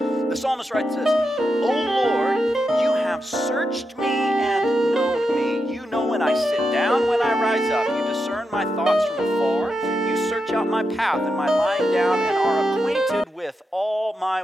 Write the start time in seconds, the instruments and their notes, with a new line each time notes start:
Already playing: tine electric piano A#3 C4 D4 D#4 A4
0.74 tine electric piano A#3 C4 D4 D#4 G4
1.06 soprano saxophone D#5
1.24 soprano saxophone D5
1.38 tine electric piano A#3 C4 D4 D#4 F4, soprano saxophone A#4
1.70 soprano saxophone A4
1.87 soprano saxophone G4
2.03 tine electric piano A#3 C4 D4 D#4 A#4
2.36 soprano saxophone A#4
2.55 soprano saxophone C5
2.68 tine electric piano A#3 C4 D#4 A4, soprano saxophone D#5
3.33 tine electric piano A#3 C4 D4 D#4 F4
3.98 tine electric piano A#3 C4 D4 D#4 G4, soprano saxophone G4
4.63 tine electric piano A#3 C4 D4 D#4 G4, soprano saxophone A#4
4.95 soprano saxophone C5
5.15 soprano saxophone A#4
5.29 tine electric piano A#3 C4 D4 D#4 A#4
5.92 tine electric piano A#3 C4 D4 F#4 A4
6.27 soprano saxophone D#5
6.43 soprano saxophone D5
6.58 tine electric piano A#3 C4 D4 F#4 C5
6.91 soprano saxophone A#4
7.22 tine electric piano A#3 C4 D4 F#4 A4, soprano saxophone A4
7.87 tine electric piano A#3 C4 D4 F#4 A#4, soprano saxophone D5
8.52 tine electric piano G3 A#3 D4 F4 A4
8.86 soprano saxophone D#5
9.05 soprano saxophone D5
9.18 tine electric piano G3 A#3 D4 F4 A#4, soprano saxophone A#4
9.63 soprano saxophone A#4
9.70 soprano saxophone A4
9.83 tine electric piano G3 A#3 D4 F4 A4
10.48 tine electric piano G3 A#3 D4 F4 A4
11.13 tine electric piano G3 C4 D4 D#4 A#4
11.47 soprano saxophone D#5
11.66 soprano saxophone D5
11.79 tine electric piano G3 C4 D4 D#4 F4, soprano saxophone A#4
12.12 soprano saxophone A4
12.30 soprano saxophone G4
12.44 tine electric piano G3 C4 D4 D#4 A4
12.77 soprano saxophone A#4
12.94 soprano saxophone C5
13.09 tine electric piano G3 A#3 C4 D#4 A#4, soprano saxophone D#5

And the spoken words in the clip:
The psalmist writes this O Lord, you have searched me and known me. You know when I sit down, when I rise up. You discern my thoughts from afar. You search out my path and my lying down and are acquainted with all my